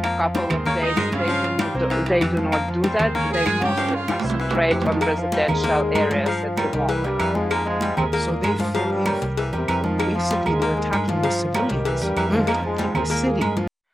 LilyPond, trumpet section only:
\new Staff \with { instrumentName = "Trumpet section" } { \time 4/4 \key ees \mixolydian \tempo 4 = 193 r4 <c' c''>4 <des' des''>8 <ees' ees''>4 <f' f''>8~ | <f' f''>4. <bes bes'>4 r4. | r4 <c' c''>4 <des' des''>8 <aes' aes''>4 <g' g''>8~ | <g' g''>8 <f' f''>4 <e' e''>4. r4 |
r1 | r1 | r1 | r1 |
r1 | r1 | r1 | }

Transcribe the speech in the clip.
couple of days, they do not do, they do not do that. They mostly concentrate on residential areas at the moment. So they've they've basically they're attacking the civilians. They're Mhm. attacking the city,